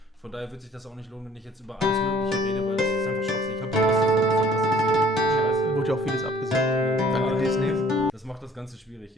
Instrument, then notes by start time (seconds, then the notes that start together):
guzheng
1.81 G3 G4
2.32 D5
2.78 C5
3.28 D5
3.73 A2 A4
3.82 A4
3.89 A4
3.96 A4
4.02 A4
4.08 A4
4.17 A4
4.22 A4
4.30 A4
4.37 A4
4.43 A4
4.51 A4
4.63 A4
4.72 A4
4.79 A4
4.88 A4
4.94 A4
5.02 A4
5.16 G4
6.08 G4
6.51 C3 C5
6.99 G3
7.45 C4
7.89 D4